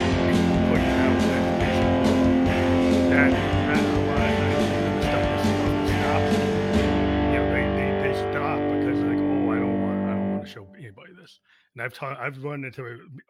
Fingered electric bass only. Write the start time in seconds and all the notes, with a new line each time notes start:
0.12 F1
0.33 F1
0.54 F1
0.76 C2
0.97 F1
1.18 F1
1.60 F1
2.03 F1
2.45 F1
2.66 F1
2.87 F1
3.09 F#1
3.32 G1
3.53 G1
3.75 G1
3.95 G1
4.17 D2
4.38 G1
4.60 G1
5.03 G1
5.46 G1
5.88 G1
6.10 G1
6.33 G1
6.54 G1
6.75 G1